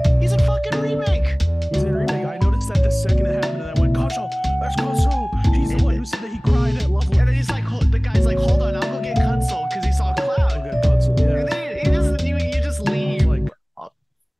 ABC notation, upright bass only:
X:1
M:4/4
L:1/16
Q:"Swing 16ths" 1/4=89
K:A
V:1 name="Upright bass" clef=bass
B,,,3 z3 C,,2 E,,2 D,,2 z2 G,,,2 | A,,,3 z3 B,,,2 z2 C,,2 z3 G,,, | A,,,3 z3 B,,,2 C,,2 B,,,2 A,,,2 G,,,2 | A,,,3 z3 B,,,2 z2 C,,2 z3 _B,,, |
B,,,3 z3 C,,2 E,,2 D,,2 z2 G,,,2 |]